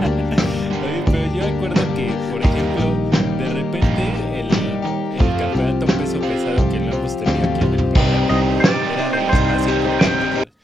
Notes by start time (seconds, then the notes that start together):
0.04 D2 G2 D3 G3 A#3 D4 G4, closed hi-hat
0.37 G2 D3 G3 A#3 D4 G4, snare, closed hi-hat
0.70 G2 D3 G3 A#3 D4 G4, closed hi-hat
0.75 G3
1.05 D2 G2 D3 G3 A#3 D4 G4, kick, closed hi-hat
1.40 G2 D3 G3 A#3 D4 G4, closed hi-hat
1.74 G2 D3 G3 A#3 D4 G4, snare, closed hi-hat
2.08 G2 D3 G3 A#3 D4 G4, closed hi-hat
2.42 D#2 D#3 G3 A#3 D#4 G4, kick, closed hi-hat
2.77 A#1 D#3 G3 A#3 D#4 G4, closed hi-hat
3.12 D#3 G3 A#3 D#4 G4, snare, closed hi-hat
3.45 D#3 G3 A#3 D#4 G4, closed hi-hat
3.80 A#1 D#3 G3 A#3 D#4 G4, kick, closed hi-hat
4.14 D#3 G3 A#3 D#4 G4, closed hi-hat
4.49 D#3 G3 A#3 D#4 G4, snare, closed hi-hat
4.82 D#3 G3 A#3 D#4 G4
4.86 closed hi-hat
5.18 F2 F3 A3 C4 F4 G4, kick, closed hi-hat
5.52 C2 F3 C4 F4 G4, closed hi-hat
5.86 F3 A3 C4 F4 G4, snare, closed hi-hat
6.21 F3 C4 F4 G4, closed hi-hat
6.56 C2 F3 A3 C4 F4 G4, kick, closed hi-hat
6.91 F3 C4 F4 G4, closed hi-hat
7.25 D2 F3 A3 C4 F4 G4, snare
7.44 high tom
7.61 C2 F3 C4 F4 G4, mid tom
7.78 floor tom
7.95 C2 C3 D#3 G3 C4 D#4 G4 C5 G5, kick, crash
8.29 C2 D#3 G3 C4 D#4 G4 D#5, ride
8.33 G4
8.60 G3 C4 D5, snare, ride
8.64 C3 D#3 G3 D#4 G4
8.83 G3 D#4 G4
8.97 C4 D#4 G4, ride
9.01 muted overdriven electric guitar stroke
9.13 C5
9.17 G3 D#4 G4
9.29 C3 G3 C4 D#4 G4 C5, kick, ride
9.33 C2
9.68 D#3 G3 C4 D#4 G4, ride
9.86 G3 D#4 G4
9.99 C3 D#3 G3 C4 D#4 G4 G5, snare, ride
10.04 G3 D#4 G4
10.21 G3 D#4 G4
10.34 D#3 C4 D#4 G4, ride
10.39 G3 D#4 G4